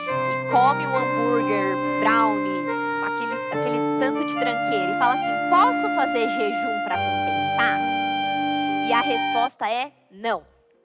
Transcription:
0.00 0.15 G2 soft
0.00 0.15 D3 soft
0.00 0.15 F3 soft
0.00 1.11 A#3 soft
0.00 0.96 D4 soft
0.08 3.57 C3 soft
0.08 0.42 C5 medium
0.43 0.52 C5 soft
0.50 3.57 G3 soft
0.50 0.97 A#4 medium
0.94 1.82 D4 soft
0.94 2.71 C5 medium
1.39 3.75 G4 soft
1.82 4.40 D4 soft
2.67 3.33 A#4 medium
3.31 3.53 C5 medium
3.52 6.98 D3 medium
3.52 4.19 A4 medium
3.97 7.30 A3 soft
4.15 4.38 D5 medium
4.36 5.25 D4 soft
4.36 5.03 F5 medium
4.82 7.34 F4 soft
5.01 5.21 G5 medium
5.22 8.05 D4 soft
5.22 6.47 F5 medium
6.49 6.94 F5 medium
6.92 9.48 G2 soft
6.92 9.48 G5 medium
7.35 9.48 D3 soft
7.80 9.48 A#3 soft
8.23 9.48 D4 soft
8.69 9.48 G4 soft
9.15 9.37 A#5 soft
9.31 9.48 A5 soft

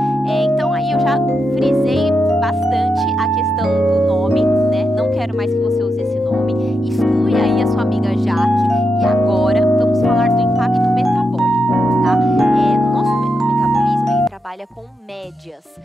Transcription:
0.00 0.35 C#3 medium
0.00 0.35 G#3 medium
0.00 0.36 C4 medium
0.00 0.37 D#4 medium
0.00 0.40 F4 medium
0.00 0.28 G#5 medium
0.28 0.58 D#5 medium
0.62 1.30 F5 medium
0.92 1.48 C#3 medium
0.92 1.49 G#3 medium
0.92 1.49 C4 medium
0.92 1.50 D#4 medium
0.92 1.50 F4 medium
1.28 1.62 C5 medium
1.59 1.88 C#3 medium
1.59 1.89 G#3 soft
1.59 1.89 C4 soft
1.59 1.89 D#4 medium
1.59 1.90 F4 medium
1.59 1.96 C#5 medium
1.93 3.04 F#2 medium
1.93 3.05 A3 medium
1.93 3.05 C#4 medium
1.93 3.06 D#4 medium
1.93 3.06 G#4 medium
1.93 2.30 D#5 medium
2.29 2.63 F5 medium
2.63 2.97 F#5 medium
2.97 3.60 A5 medium
3.61 4.18 F#2 medium
3.61 4.18 A3 medium
3.61 4.19 C#4 medium
3.61 4.19 D#4 medium
3.61 4.20 G#4 medium
3.61 4.33 C#5 medium
4.28 5.40 G#2 medium
4.28 5.40 A#3 medium
4.28 5.41 C4 medium
4.28 5.41 D#4 medium
4.28 5.00 D#5 medium
4.32 5.42 F#4 medium
4.99 5.13 C5 medium
5.33 6.02 A#4 medium
5.99 6.62 C5 medium
6.30 6.87 G#2 medium
6.30 6.87 A#3 medium
6.30 6.88 C4 medium
6.30 6.88 D#4 medium
6.30 6.89 F#4 medium
6.98 7.27 G#2 medium
6.98 7.27 A#3 medium
6.98 7.28 C4 medium
6.98 7.28 D#4 medium
6.98 7.29 F#4 medium
7.31 8.43 G#2 medium
7.31 8.43 A#3 medium
7.31 8.44 C4 medium
7.31 8.44 D#4 medium
7.35 8.45 F#4 medium
8.37 8.70 G#5 medium
8.70 9.04 F5 medium
9.01 9.85 G#2 medium
9.01 9.85 A#3 medium
9.01 9.86 C4 medium
9.01 9.86 D#4 medium
9.01 9.87 F#4 medium
9.01 9.36 D#5 medium
9.37 10.05 D#5 medium
10.01 11.13 B2 medium
10.01 11.13 F#3 medium
10.01 11.13 A#3 medium
10.01 11.13 C#4 medium
10.01 11.14 D#4 medium
10.01 11.14 F#4 medium
10.01 10.57 F5 medium
10.56 11.06 F#5 medium
11.05 11.20 G#5 medium
11.39 12.07 A#5 loud
11.69 12.37 B2 medium
11.69 12.38 F#3 medium
11.69 12.37 A#3 medium
11.69 12.38 C#4 medium
11.69 11.78 D4 soft
11.73 12.39 F#4 medium
11.79 12.38 D#4 medium
12.06 12.40 F#5 medium
12.37 13.48 C#3 medium
12.37 13.49 G#3 medium
12.37 13.49 A#3 medium
12.37 13.49 D#4 medium
12.37 13.50 F4 medium
12.37 13.08 G#5 loud
13.06 13.40 C6 medium
13.40 13.74 A#5 loud
13.75 14.08 G#5 medium
14.07 14.27 F5 loud

